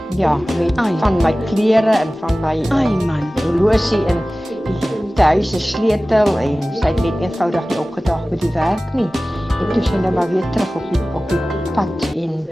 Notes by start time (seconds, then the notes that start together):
Already playing: A3 C4 E4 G4 A4 C5
0.12 D2, closed hi-hat
0.33 muted clean electric guitar stroke, high conga
0.47 E2 C4 E4 G4 A4 C5, muted clean electric guitar stroke, snare, closed hi-hat, muted conga
0.68 muted clean electric guitar stroke, kick, muted conga, high conga
0.83 C4 E4 G4 A4 C5, closed hi-hat
1.05 F#1 A3 E4 G4 C5, kick
1.19 G1 A#3 E4 G4 A4 D5, kick, closed hi-hat, low conga
1.41 muted clean electric guitar stroke, muted conga
1.56 muted clean electric guitar stroke, closed hi-hat
1.77 A#3 E4 A4 D5, high conga
1.92 A#3 E4 A4 D5, snare, closed hi-hat, muted conga
2.13 muted clean electric guitar stroke, muted conga
2.28 A1 A#3 E4 A4 E5, kick, closed hi-hat, high conga
2.49 muted clean electric guitar stroke
2.64 A#1, muted clean electric guitar stroke, closed hi-hat, low conga
2.85 A#3 E4 A4 D5 D6
3.00 G1 A#5, muted clean electric guitar stroke, closed hi-hat
3.22 G5, muted clean electric guitar stroke, high conga
3.35 E1 C4 E4 G#4 B4 D5, muted clean electric guitar stroke, snare, closed hi-hat
3.57 G#1, muted clean electric guitar stroke, muted conga, high conga
3.72 G#1 C4 E4 G#4 B4 D5, kick, closed hi-hat
3.94 C4 E4 G#4 D5
4.08 A1 C4 E4 G4 A4 C5, kick, closed hi-hat, muted conga, low conga
4.30 muted conga
4.45 muted clean electric guitar stroke, closed hi-hat
4.66 A#1 C4 E4 G4 C5, high conga
4.81 C4 E4 G4 C5, snare, closed hi-hat, muted conga
5.02 muted clean electric guitar stroke, muted fingered electric bass stroke
5.16 C2 C4 E4 G4 D5, kick, closed hi-hat, high conga
5.38 muted clean electric guitar stroke
5.53 muted clean electric guitar stroke, closed hi-hat, muted conga, low conga
5.74 C4 E4 G4 C5 E5, muted conga
5.89 D2 G5, muted clean electric guitar stroke, closed hi-hat
6.10 E5, muted clean electric guitar stroke, high conga
6.25 E2 E5 A5, muted clean electric guitar stroke, snare, closed hi-hat
6.46 G5, muted clean electric guitar stroke, muted conga, high conga
6.62 G5, closed hi-hat
6.82 F#1 C4 E4 G4 C5 E5, kick
6.96 G1 A#3 E4 G4 A4 D5, kick, closed hi-hat, muted conga, low conga
7.19 muted clean electric guitar stroke
7.33 muted clean electric guitar stroke, closed hi-hat
7.54 A#3 E4 A4 D5, high conga
7.69 A#3 E4 A4 D5, snare, closed hi-hat, muted conga
7.90 muted clean electric guitar stroke
8.05 A1 A#3 E4 A4 E5, kick, closed hi-hat, high conga
8.27 muted clean electric guitar stroke
8.41 A#1 A#5, muted clean electric guitar stroke, closed hi-hat, muted conga, low conga
8.62 A#3 E4 A4 D5 G5, snare
8.77 G1 E5, muted clean electric guitar stroke, closed hi-hat
8.98 D5, muted clean electric guitar stroke, high conga
9.13 E1 C4 E4 G#4 B4 D5, muted clean electric guitar stroke, snare, closed hi-hat, muted conga
9.35 G#1, muted clean electric guitar stroke, muted conga, high conga
9.49 G#1 C4 E4 G#4 B4 D5, kick, closed hi-hat
9.70 C4 E4 G#4 D5
9.85 A1 C4 E4 G4 A4 B4 C5, kick, closed hi-hat, low conga
9.94 C5
10.06 muted clean electric guitar stroke, muted conga
10.21 G5, muted clean electric guitar stroke, closed hi-hat
10.42 A#1 C4 E4 G4 C5 A5, high conga
10.58 C4 E4 G4 C5 G5, snare, closed hi-hat
10.78 E5, muted clean electric guitar stroke, muted fingered electric bass stroke
10.93 C2 C4 E4 G4 D5, kick, closed hi-hat, high conga
11.14 C5, muted clean electric guitar stroke
11.29 D2 D4 E4 F4 A4 C5, muted clean electric guitar stroke, closed hi-hat, muted conga, low conga
11.37 F#4
11.50 A3 E4 F#4 C5
11.65 E2, muted clean electric guitar stroke, closed hi-hat
11.87 muted clean electric guitar stroke, high conga
12.02 D2 F#5, muted clean electric guitar stroke, snare, closed hi-hat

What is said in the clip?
ja, met Ai. van my klere en van my Ai, ehm, man. horlosie en die tuis se sleutel en sy het net eenvoudig nie opgedag met die werk nie. En toe sy nou maar weer terug op die op die pad en